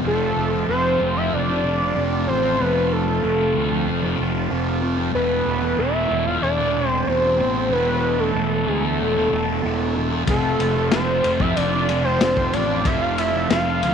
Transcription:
0.04 F1 F2 C3 F3 A3 C4 F4 A4
0.37 F1
0.51 C3 F3
0.67 F1 F2 C3 F3 C5
0.99 F1 F2 C3 F3
1.16 E5, muted distorted electric guitar stroke
1.33 F1 D5
1.46 C3 F3
1.63 F2 C3 F3
1.78 C3 F3
1.95 F1 F2 C3 F3
2.27 A1 F2 C3 F3 C5
2.43 muted distorted electric guitar stroke
2.58 F1 F2 C3 F3 B4
2.92 A4
3.06 C3 F3
3.23 F1 F2 C3 F3
3.54 D2 F2 C3 F3
3.71 muted distorted electric guitar stroke
3.87 F1
4.02 C3 F3
4.17 F1 F2 C3 F3
4.33 C3 F3
4.49 F1 F2 C3 F3
4.80 F2 C3 F3
4.98 muted distorted electric guitar stroke
5.13 E1 E2 B2 E3 E4 B4
5.46 E1
5.61 B2 E3
5.77 E1 E2 B2 E3 E5
6.10 E1 E2 B2 E3
6.26 F5, muted distorted electric guitar stroke
6.42 E1 D5
6.58 B2 E3
6.74 E2 B2 E3
6.88 E3 C5
6.93 B2
7.06 E1 E2 B2 E3 C5
7.38 A1 E2 B2 E3
7.55 muted distorted electric guitar stroke
7.69 E1 E2 B2 E3 B4
8.18 B2 E3 A4
8.33 E1 E2 B2 E3
8.65 D2 E2 B2 E3 G#4
8.83 A4, muted distorted electric guitar stroke
9.00 E1
9.14 B2 E3
9.30 E1 E2 B2 E3
9.45 E3
9.49 B2
9.62 E1 E2 B2 E3
9.94 E2 B2 E3
10.11 muted distorted electric guitar stroke
10.25 F1 F2 C3 F3 C4 F4 A4, kick, ride
10.30 A4
10.60 F1, ride
10.75 C3 F3
10.90 F1 F2 C3 F3 C5, snare, ride
11.23 F1 F2 C3 F3, ride
11.40 E5, muted distorted electric guitar stroke, kick
11.56 F1 D5, ride
11.71 C3 F3
11.87 F2 C3 F3, ride
12.03 C3 F3 C5
12.19 F1 F2 C3 F3, snare, ride
12.37 kick
12.51 A1 F2 C3 F3 D5, ride
12.68 muted distorted electric guitar stroke
12.84 F1 F2 C3 F3 E5, kick, ride
13.02 F5
13.18 E5, ride
13.32 C3 F3
13.48 F1 F2 C3 F3 F5, snare, ride
13.81 D2 F2 C3 F3, ride

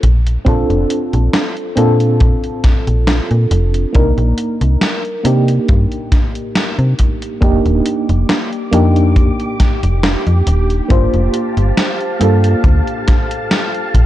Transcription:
0.03 A#1, kick, closed hi-hat
0.27 closed hi-hat
0.45 A#1 C4 D4 F4 A4, kick, closed hi-hat
0.70 F1, closed hi-hat
0.90 closed hi-hat
1.13 A#1, closed hi-hat
1.33 snare, closed hi-hat
1.57 closed hi-hat
1.76 A#2 C4 D4 F4 A4, closed hi-hat
2.00 closed hi-hat
2.20 kick, closed hi-hat
2.44 closed hi-hat
2.64 kick, snare, closed hi-hat
2.87 A#1, closed hi-hat
3.07 snare, closed hi-hat
3.31 A#2, closed hi-hat
3.51 F1, closed hi-hat
3.74 closed hi-hat
3.93 C2 A#3 D4 D#4 A#4, kick, closed hi-hat
4.18 A#1, closed hi-hat
4.38 closed hi-hat
4.61 C2, closed hi-hat
4.81 snare, closed hi-hat
5.05 closed hi-hat
5.23 C3 A#3 D4 D#4 G4, closed hi-hat
5.48 closed hi-hat
5.68 G2, kick, closed hi-hat
5.92 closed hi-hat
6.12 kick, snare, closed hi-hat
6.35 closed hi-hat
6.55 snare, closed hi-hat
6.79 C3, closed hi-hat
6.99 kick, closed hi-hat
7.22 closed hi-hat
7.41 F1 A#3 D4 D#4 G4 D6, kick, closed hi-hat
7.66 D#1, closed hi-hat
7.86 closed hi-hat
8.09 F1, closed hi-hat
8.29 snare, closed hi-hat
8.53 closed hi-hat
8.71 F2 A#3 D4 D#4 G4, closed hi-hat
8.96 closed hi-hat
9.16 kick, closed hi-hat
9.40 closed hi-hat
9.60 kick, snare, closed hi-hat
9.83 F1, closed hi-hat
10.03 snare, closed hi-hat
10.27 F2, closed hi-hat
10.47 D#1, closed hi-hat
10.70 closed hi-hat
10.88 G1 A#3 D4 F4 C5 F5 A5, kick, closed hi-hat
11.14 F1, closed hi-hat
11.34 closed hi-hat
11.57 G1, closed hi-hat
11.77 snare, closed hi-hat
12.00 closed hi-hat
12.19 G2 A#3 D4 F4 A4, closed hi-hat
12.44 closed hi-hat
12.64 D2, kick, closed hi-hat
12.87 closed hi-hat
13.08 kick, snare, closed hi-hat
13.31 closed hi-hat
13.51 snare, closed hi-hat
13.74 closed hi-hat
13.94 A#1 A#3 D6, kick, closed hi-hat

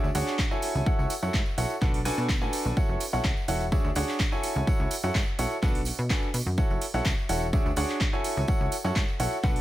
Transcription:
0.04 D2, tambourine
0.15 D2 D4 F#4 G#4 C#5 F#5, open hi-hat, tambourine
0.28 clap, tambourine
0.39 kick, clap, tambourine
0.51 E4 F#4 A4 C#5 G#5, tambourine
0.62 open hi-hat, tambourine
0.75 C#2, tambourine, high conga
0.86 E4 F#4 A4 C#5 F#5, kick, tambourine
0.99 C#2, tambourine
1.10 open hi-hat, tambourine
1.23 F#2 E4 F#4 A4 C#5 F#5, tambourine
1.33 G#2, kick, clap, tambourine
1.46 tambourine
1.58 B1 E4 F#4 A4 C#5 F#5, open hi-hat, tambourine
1.70 tambourine
1.82 B1 D4 F#4 A4 B4 F#5, kick, clap, tambourine
1.94 open hi-hat, tambourine
2.05 D4 F#4 A4 B4 G#5, open hi-hat, tambourine
2.17 B2, tambourine
2.29 kick, clap, tambourine
2.42 A2 D4 F#4 A4 B4 G#5, tambourine
2.53 open hi-hat, tambourine
2.65 B1, tambourine, high conga
2.77 E4 F#4 A4 C#5 F#5, kick, tambourine
2.89 F#1, tambourine
3.00 open hi-hat, tambourine
3.13 B1 E4 F#4 A4 C#5 F#5, tambourine
3.24 C#2, kick, clap, tambourine
3.37 tambourine
3.48 E1 E4 F#4 A4 C#5 F#5, open hi-hat, tambourine
3.60 tambourine
3.72 D2 D4 F#4 G#4 C#5 E5, kick, tambourine
3.85 D2, tambourine
3.95 D2 D4 F#4 G#4 C#5 F#5, open hi-hat, tambourine
4.08 clap, tambourine
4.19 kick, clap, tambourine
4.32 E4 F#4 A4 C#5 G#5, tambourine
4.43 open hi-hat, tambourine
4.55 C#2, tambourine, high conga
4.67 E4 F#4 A4 C#5 F#5, kick, tambourine
4.79 C#2, tambourine
4.91 open hi-hat, tambourine
5.04 F#2 E4 F#4 A4 C#5 F#5, tambourine
5.15 G#2, kick, clap, tambourine
5.27 tambourine
5.39 B1 E4 F#4 A4 C#5 F#5, open hi-hat, tambourine
5.51 tambourine
5.63 B1 D4 F#4 A4 B4 F#5, kick, clap, tambourine
5.75 open hi-hat, tambourine
5.85 open hi-hat, tambourine
5.98 B2, tambourine
6.10 D4 F#4 A4 B4 G#5, kick, clap, tambourine
6.23 tambourine
6.34 B2, open hi-hat, tambourine
6.45 F#2, tambourine, high conga
6.58 E4 F#4 A4 C#5 F#5, kick, tambourine
6.70 F#1, tambourine
6.81 open hi-hat, tambourine
6.94 B1 E4 F#4 A4 C#5 F#5, tambourine
7.05 C#2, kick, clap, tambourine
7.18 tambourine
7.29 E1 E4 F#4 A4 C#5 F#5, open hi-hat, tambourine
7.42 tambourine
7.53 D2 D4 F#4 G#4 C#5 E5, kick, tambourine
7.65 D2, tambourine
7.76 D2 D4 F#4 G#4 C#5 F#5, open hi-hat, tambourine
7.89 clap, tambourine
8.00 kick, clap, tambourine
8.13 E4 F#4 A4 C#5 G#5, tambourine
8.24 open hi-hat, tambourine
8.37 C#2, tambourine, high conga
8.48 E4 F#4 A4 C#5 F#5, kick, tambourine
8.60 C#2, tambourine
8.72 open hi-hat, tambourine
8.84 F#2 E4 F#4 A4 C#5 F#5, tambourine
8.95 G#2, kick, clap, tambourine
9.08 tambourine
9.20 B1 E4 F#4 A4 C#5 F#5, open hi-hat, tambourine
9.32 tambourine
9.43 B1 D4 F#4 A4 B4 F#5, kick, clap, tambourine
9.56 open hi-hat, tambourine

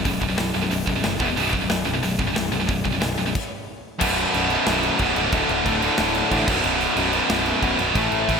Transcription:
0.04 B0 B1 F#2, kick, open hi-hat
0.21 B0 B1 F#2, kick
0.29 B1 F#2
0.37 B0 B1 F#2, snare, open hi-hat
0.54 B0 B1 F#2
0.63 B1 F#2
0.70 B0 B1 F#2, open hi-hat
0.87 B0 B1 F#2, kick
0.96 B1 F#2
1.04 F#1 B1 F#2, snare, open hi-hat
1.12 snare
1.19 E1 E2 B2 E3, kick
1.29 E2 B2
1.37 B0 B1 F#2 B2, open hi-hat
1.53 B0 B1 F#2, kick
1.62 B1 F#2
1.69 B0 B1 F#2, snare, open hi-hat
1.86 B0 B1 F#2
1.93 B1 F#2
2.02 B0 B1 F#2, open hi-hat
2.18 B0 B1 F#2, kick
2.27 B1 F#2
2.35 B0 B1 F#2, snare, open hi-hat
2.52 B0 B1 F#2
2.60 B1 F#2
2.67 B0 B1 F#2, kick, open hi-hat
2.84 B0 B1 F#2, kick
2.92 B1 F#2
3.01 B0 B1 F#2, snare, open hi-hat
3.17 B0 B1 F#2
3.25 B1 F#2
3.35 kick, crash
3.99 B0 B1 F#2 B2, kick, crash
4.18 crash
4.34 B0 B1 F#2 B2, crash
4.50 B1 F#2 B2, crash
4.67 B0 B1 F#2 B2, snare, crash
4.83 crash
4.99 B0 B1 F#2 B2, kick, crash
5.16 C#1 B1 F#2 B2, crash
5.32 D1 D2 A2 D3, kick, crash
5.49 D1, crash
5.65 D1 D2 A2 D3, kick, crash
5.78 D3, crash
5.83 D2 A2 D3
5.98 D1 D2 A2 D3, snare, crash
6.15 crash
6.31 A1 D2 A2 D3, kick, crash
6.48 B0 B1 F#2 B2, kick, crash
6.64 B0 B1 F#2 B2, crash
6.81 snare, crash
6.94 B0 B1 F#2 B2, crash
6.99 B1
7.13 B1 F#2 B2, crash
7.30 B0 B1 F#2 B2, snare, crash
7.44 B1 F#2 B2, crash
7.62 B0 B1 F#2 B2, kick, crash
7.78 B0 B1 F#2 B2, crash
7.95 A1 A2 E3 A3, kick, crash
8.11 A1, crash
8.28 A1 A2 E3 A3, kick, crash

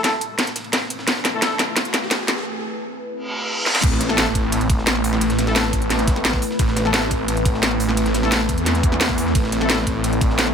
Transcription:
Already playing: A3 C4 E4 B4, riser
0.04 A3 E4 A4, kick, snare, closed hi-hat, ride
0.13 snare
0.21 closed hi-hat, ride
0.39 kick, snare, closed hi-hat, ride
0.47 snare, closed hi-hat
0.56 snare, closed hi-hat, ride
0.64 ride
0.73 kick, snare, closed hi-hat, ride
0.82 snare
0.90 closed hi-hat, ride
0.99 snare
1.07 kick, snare, closed hi-hat, ride
1.16 snare
1.25 snare, closed hi-hat, ride
1.33 A3 E4 A4
1.42 A3 E4 A4, kick, snare, closed hi-hat, ride
1.51 snare
1.59 snare, closed hi-hat, ride
1.76 kick, snare, closed hi-hat, ride
1.85 closed hi-hat
1.94 snare, closed hi-hat, ride
2.02 snare
2.11 kick, snare, closed hi-hat, ride
2.28 snare, closed hi-hat, ride
2.37 snare
3.14 reverse cymbal
3.66 snare
3.75 snare
3.83 A1 A3 C4 E4 B4, kick, closed hi-hat, crash, ride, sub drop
3.92 snare
4.01 snare, closed hi-hat, ride
4.09 A3 E4 A4, snare
4.18 A3 E4 A4, snare, closed hi-hat, ride
4.27 snare
4.35 A1, kick, closed hi-hat, ride
4.52 closed hi-hat, ride
4.61 closed hi-hat
4.70 kick, closed hi-hat, ride
4.78 snare
4.87 A1, snare, closed hi-hat, ride
4.95 snare
5.04 open hi-hat, ride
5.13 snare
5.21 closed hi-hat, ride
5.30 snare, closed hi-hat
5.39 snare, closed hi-hat, ride
5.47 A3 E4 A4, snare
5.56 A3 E4 A4, snare, closed hi-hat, ride
5.64 snare
5.73 A1, kick, closed hi-hat, ride
5.82 closed hi-hat
5.90 snare, closed hi-hat, ride
5.99 snare, closed hi-hat
6.08 kick, snare, closed hi-hat, ride
6.16 snare, ride
6.25 A1, snare, closed hi-hat, ride
6.33 kick, snare
6.42 open hi-hat, ride
6.51 snare
6.59 A1, kick, closed hi-hat, ride
6.68 snare
6.77 snare, closed hi-hat, ride
6.85 A3 E4 A4, snare
6.94 A3 E4 A4, snare, closed hi-hat, ride
7.02 snare
7.11 A1, kick, closed hi-hat, ride
7.28 closed hi-hat, ride
7.37 closed hi-hat
7.45 kick, closed hi-hat, ride
7.54 snare
7.63 A1, snare, closed hi-hat, ride
7.71 snare
7.80 open hi-hat, ride
7.89 snare
7.97 closed hi-hat, ride
8.06 snare, closed hi-hat
8.14 snare, closed hi-hat, ride
8.23 A3 E4 A4, snare
8.32 A3 E4 A4, snare, closed hi-hat, ride
8.40 snare
8.49 E2, kick, closed hi-hat, ride
8.58 closed hi-hat
8.66 snare, closed hi-hat, ride
8.75 snare, closed hi-hat
8.83 kick, closed hi-hat
8.92 snare
9.01 snare, closed hi-hat, ride
9.09 kick, snare
9.18 open hi-hat, ride
9.27 snare
9.35 A1 D5, kick, closed hi-hat, ride
9.44 snare
9.52 snare, closed hi-hat, ride
9.61 A3 E4 A4, snare
9.70 A3 E4 A4, snare, closed hi-hat, ride
9.78 snare
9.87 A1, kick, closed hi-hat, ride
10.04 closed hi-hat, ride
10.13 closed hi-hat
10.21 kick, closed hi-hat, ride
10.30 snare
10.39 A1, snare, closed hi-hat, ride
10.47 snare

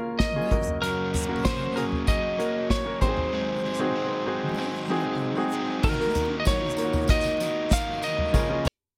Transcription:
Already playing: C#2 C#3 A#3 C#4 F4 G#4 A#4 F5
0.19 D#5, kick, snare, closed hi-hat
0.35 A#3 C#4 F4 G#4
0.51 F#1 F#2 A#3 C#4 F#4 A#4, kick, closed hi-hat
0.67 floor tom
0.82 F#2 C#3 F#3 A#3 C#4 F#4 A#4, closed hi-hat
1.13 F#3 A#3 C#4 F#4, closed hi-hat, floor tom
1.28 A#3 C#4 F#4 A#4
1.44 F#3 A#3 C#4 F#4 C5, kick, snare, closed hi-hat
1.76 A#3 C#4 F#4 G#4 A#4, closed hi-hat
1.92 floor tom
2.07 F#2 C#3 F#3 A#3 C#4 F#4 D#5, kick, closed hi-hat
2.38 F#3 A#3 C#4 F#4 A#4, closed hi-hat
2.70 C#5, kick, snare, closed hi-hat
2.85 A#3 C#4 F#4 A#4
3.01 G#1 G#2 F#3 G#3 C4 D#4 F#4 G4 G#4 C5, kick, closed hi-hat
3.09 G#4
3.17 floor tom
3.32 G#2 D#3 F#3 G#3 C4 G#4
3.63 F#3 G#3 C4 G#4
3.79 C4 D#4 F#4 G#4
3.94 F#3 G#3 C4 G#4
4.26 C4 D#4 F#4 G#4
4.57 G#2 D#3 F#3 G#3 C4 G#4
4.88 F#3 G#3 C4 D#4 F#4 G#4
5.37 C4 D#4 F#4 G#4
5.52 F#3 G#3 C4 G#4
5.82 D#2 D#3 A#3 D#4 F#4 A#4, kick, crash, tambourine
5.99 A#3 D#4 F#4 A#4
6.14 D#4 F#4 A#4, closed hi-hat, floor tom, tambourine
6.40 D#5
6.45 D#3 D#4 F#4 A#4 C#5, kick, snare, closed hi-hat, tambourine
6.77 A#3 D#4 F4 A#4, closed hi-hat, tambourine
6.84 F#4
6.93 floor tom, tambourine
7.08 D#3 D#4 F#4 A#4 D#5, kick, closed hi-hat, tambourine
7.23 snare, tambourine
7.40 D#4 F#4 A#4, closed hi-hat, tambourine
7.71 D#3 D#4 F#4 A#4 F5, kick, snare, closed hi-hat, tambourine
8.02 D#4 F#4 A#4 D#5, closed hi-hat, tambourine
8.18 floor tom
8.33 C#2 C#3 F3 G#3 A#3 C#4 F4 G#4 A#4, kick, closed hi-hat, tambourine
8.49 C#4 F4 G#4 A#4
8.65 A#4, closed hi-hat, floor tom

